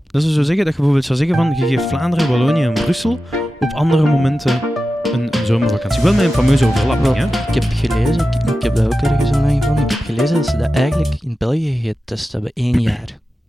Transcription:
1.34 1.77 A#2 medium
1.34 1.47 G5 loud
1.61 1.68 F4 medium
1.61 1.69 A#4 medium
1.76 1.88 A#3 medium
1.76 1.88 D4 medium
1.76 1.88 F4 medium
1.76 1.88 A#4 medium
1.76 2.02 F5 medium
1.91 2.34 F2 medium
2.19 2.25 F4 medium
2.19 2.26 A#4 medium
2.19 2.44 F5 medium
2.19 snare loud
2.19 clap medium
2.34 2.45 A#3 medium
2.34 2.45 D4 medium
2.34 2.45 F4 medium
2.34 2.46 A#4 medium
2.48 2.91 A#2 medium
2.48 2.89 D5 loud
2.76 2.88 A#3 medium
2.76 2.88 D4 medium
2.76 2.89 F4 medium
2.76 2.89 A#4 medium
2.76 snare loud
2.76 clap medium
3.05 3.48 F2 medium
3.33 3.45 A#3 medium
3.33 3.45 D4 medium
3.33 3.46 F4 medium
3.33 3.46 A#4 loud
3.62 4.05 A#2 medium
3.62 3.75 G5 loud
3.89 3.96 F4 medium
3.89 3.97 A#4 medium
4.05 4.16 A#3 medium
4.05 4.16 D4 medium
4.05 4.17 F4 medium
4.05 4.17 A#4 medium
4.05 4.31 F5 medium
4.19 4.62 F2 medium
4.47 4.54 F4 medium
4.47 4.54 A#4 medium
4.47 4.73 F5 medium
4.47 snare loud
4.47 clap medium
4.62 4.73 A#3 medium
4.62 4.74 D4 medium
4.62 4.74 F4 medium
4.62 4.74 A#4 medium
4.76 5.20 A#2 medium
4.76 5.17 D5 loud
5.04 5.17 A#3 medium
5.04 5.17 D4 medium
5.04 5.17 F4 medium
5.04 5.18 A#4 medium
5.04 snare medium
5.33 5.77 F2 medium
5.33 5.47 C5 medium
5.33 snare loud
5.33 clap medium
5.62 5.74 A#3 medium
5.62 5.74 D4 medium
5.62 5.74 F4 medium
5.62 5.75 C5 medium
5.62 5.75 D5 medium
5.90 6.16 A#1 loud
5.90 6.04 E5 loud
5.90 closed hi-hat medium
5.90 crash medium
5.90 downlifter medium
5.90 shaker medium
6.06 shaker soft
6.19 6.31 A#3 medium
6.19 6.31 D4 medium
6.19 6.32 F4 medium
6.19 6.32 A#4 medium
6.19 closed hi-hat medium
6.34 6.71 A#1 medium
6.34 6.46 D5 medium
6.34 shaker medium
6.48 closed hi-hat medium
6.48 shaker medium
6.63 6.75 G5 medium
6.63 closed hi-hat medium
6.63 shaker soft
6.76 7.05 C2 medium
6.76 6.82 F4 medium
6.76 6.83 C5 medium
6.76 6.90 F5 medium
6.76 snare loud
6.76 clap medium
6.76 closed hi-hat medium
6.76 shaker medium
6.91 7.02 A#3 medium
6.91 7.02 D4 medium
6.91 7.02 F4 medium
6.91 7.03 A#4 medium
6.91 shaker medium
7.05 7.43 A#1 loud
7.05 7.18 E5 medium
7.05 closed hi-hat medium
7.05 shaker medium
7.20 shaker medium
7.33 7.39 F4 medium
7.33 7.40 C5 medium
7.33 7.47 F5 medium
7.33 snare loud
7.33 clap loud
7.33 closed hi-hat medium
7.33 shaker soft
7.48 7.86 A1 medium
7.48 7.59 A#3 medium
7.48 7.59 D4 medium
7.48 7.60 F4 medium
7.48 7.60 A#4 medium
7.48 shaker medium
7.62 snare medium
7.62 closed hi-hat medium
7.62 shaker medium
7.77 shaker soft
7.90 8.16 A#1 medium
7.90 7.96 F4 medium
7.90 7.97 C5 medium
7.90 8.04 F5 medium
7.90 closed hi-hat medium
7.90 shaker medium
8.05 8.16 A#3 medium
8.05 8.16 D4 medium
8.05 8.17 F4 medium
8.05 8.17 A#4 medium
8.05 shaker medium
8.19 8.44 A#1 loud
8.19 8.33 E5 loud
8.19 closed hi-hat medium
8.19 shaker medium
8.34 shaker soft
8.47 8.59 A#3 medium
8.47 8.60 D4 medium
8.47 8.60 F4 medium
8.47 8.60 G4 medium
8.47 closed hi-hat medium
8.63 9.00 A#1 medium
8.63 8.75 D5 medium
8.63 shaker medium
8.76 closed hi-hat medium
8.76 shaker medium
8.91 9.03 G5 medium
8.91 closed hi-hat medium
8.91 shaker medium
9.04 9.87 A1 medium
9.04 9.11 F4 medium
9.04 9.11 A#4 medium
9.04 9.18 F5 medium
9.04 closed hi-hat medium
9.04 shaker medium
9.19 9.30 A#3 medium
9.19 9.31 D4 medium
9.19 9.31 F4 medium
9.19 9.31 A#4 medium
9.19 shaker medium
9.33 9.47 E5 medium
9.33 closed hi-hat medium
9.33 shaker medium
9.49 shaker medium
9.61 9.68 F4 medium
9.61 9.69 A#4 medium
9.61 9.75 F5 medium
9.61 closed hi-hat medium
9.61 shaker soft
9.77 9.88 A#3 medium
9.77 9.88 D4 medium
9.77 9.88 F4 medium
9.77 9.88 A4 medium
9.77 shaker medium
9.91 snare loud
9.91 clap medium
9.91 closed hi-hat medium
9.91 shaker medium
10.06 shaker soft
10.19 10.25 F4 medium
10.19 10.26 A#4 medium
10.19 10.32 D5 medium
10.19 closed hi-hat medium
10.19 high timbale medium
10.19 shaker medium
10.34 10.45 A#3 medium
10.34 10.45 D4 medium
10.34 10.45 F4 medium
10.34 10.46 A#4 medium
10.34 shaker medium
10.47 10.73 D2 loud
10.47 10.61 E5 loud
10.47 closed hi-hat medium
10.47 shaker medium
10.63 shaker soft
10.76 10.88 A3 medium
10.76 10.88 D4 medium
10.76 10.89 F4 medium
10.76 10.89 A4 medium
10.76 closed hi-hat medium
10.91 11.18 D2 medium
10.91 11.03 D5 medium
10.91 shaker medium
11.05 closed hi-hat medium
11.05 shaker medium

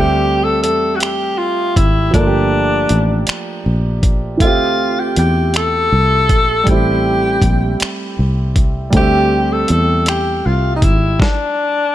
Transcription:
0.00 0.64 D2 medium
0.00 2.08 G3 medium
0.00 2.09 A3 soft
0.00 2.11 C4 medium
0.00 0.45 G4 loud
0.00 2.16 G4 medium
0.00 2.12 E5 medium
0.44 0.62 A4 medium
0.63 1.40 E2 medium
0.63 0.97 A4 medium
0.63 closed hi-hat medium
0.95 1.02 F#4 medium
1.00 1.40 G4 medium
1.00 finger snap loud
1.00 closed hi-hat medium
1.38 1.79 C2 medium
1.38 1.78 F4 medium
1.76 2.11 G#1 medium
1.76 2.13 E4 medium
1.76 kick medium
1.76 closed hi-hat medium
2.11 2.86 G1 medium
2.11 4.35 F3 medium
2.11 4.36 A3 medium
2.11 3.23 D4 medium
2.11 kick loud
2.11 closed hi-hat medium
2.16 4.38 A#3 medium
2.16 4.39 D4 soft
2.21 2.24 F4 medium
2.27 4.43 G4 medium
2.89 3.24 A1 medium
2.89 closed hi-hat medium
3.27 finger snap loud
3.27 muted fingered electric bass stroke soft
3.27 closed hi-hat medium
3.66 4.41 A#1 medium
4.03 kick medium
4.03 closed hi-hat medium
4.37 5.12 D2 medium
4.37 4.46 E3 soft
4.37 6.63 A3 medium
4.37 kick medium
4.37 closed hi-hat medium
4.41 6.64 C4 soft
4.41 5.01 F4 medium
4.41 6.65 F4 medium
4.41 6.65 E5 medium
4.47 6.66 G4 medium
5.00 5.17 G4 medium
5.16 5.88 E2 medium
5.16 5.58 G4 medium
5.16 closed hi-hat medium
5.54 6.70 A4 medium
5.54 finger snap medium
5.54 closed hi-hat medium
5.92 6.30 C2 medium
6.29 6.64 A#1 medium
6.29 kick medium
6.29 closed hi-hat medium
6.64 7.39 A1 medium
6.64 8.88 G3 medium
6.64 8.89 A3 medium
6.64 kick loud
6.64 closed hi-hat medium
6.69 8.90 C4 soft
6.69 8.91 E4 medium
6.69 7.81 G4 medium
6.73 8.93 G4 medium
7.42 7.76 A#1 medium
7.42 kick medium
7.42 closed hi-hat medium
7.80 finger snap loud
7.80 muted fingered electric bass stroke soft
7.80 closed hi-hat medium
8.19 8.90 C2 medium
8.56 kick medium
8.56 closed hi-hat medium
8.90 9.65 D2 loud
8.90 11.14 G3 medium
8.90 11.16 A3 medium
8.90 kick loud
8.90 closed hi-hat medium
8.95 11.16 C4 medium
8.95 9.54 G4 loud
8.95 11.18 E5 medium
8.99 11.19 G4 medium
9.52 9.70 A4 medium
9.68 10.41 E2 medium
9.68 10.06 A4 medium
9.68 closed hi-hat medium
10.06 10.47 G4 medium
10.06 finger snap loud
10.06 closed hi-hat medium
10.46 10.84 C2 medium
10.46 10.75 F4 medium
10.76 10.85 D#4 medium
10.82 11.16 G#1 medium
10.82 11.21 E4 medium
10.82 kick medium
10.82 closed hi-hat medium
11.20 11.95 D4 medium
11.20 kick loud
11.20 snare medium

